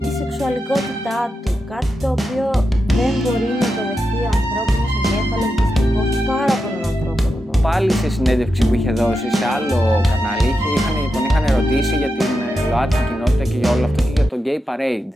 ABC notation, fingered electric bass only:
X:1
M:4/4
L:1/16
Q:1/4=84
K:Bblyd
V:1 name="Fingered electric bass" clef=bass
D,,3 z8 D,, z2 A,,,2 | B,,,3 z3 A,,,2 z2 C,,2 G,,,2 z _A,,, | A,,,3 z3 G,,,3 z A,,, A,, A,,,2 z ^F,,, | G,,,3 z3 F,,,3 z G,,, G,, G,,,2 z _A,,, |
A,,,3 z3 G,,,3 z A,,, A,, D,,2 z A,,, |]